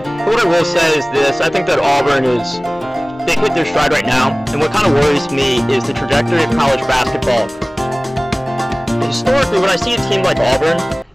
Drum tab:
HH |----------------|----------------|xxxxxxxxx-x-xxxx|xxxxxxx-xxx-x-x-|
SD |----------------|----------------|-r-r-r-r--r-r-r-|-r-r-r-r--r-r-r-|
BD |----------------|----------------|o--oo--oo--oo--o|o--oo--oo--oo--o|

HH |xxxxxxxxx-x-xxxx|
SD |-r-r-r-r--r-r-r-|
BD |o--oo--oo--oo--o|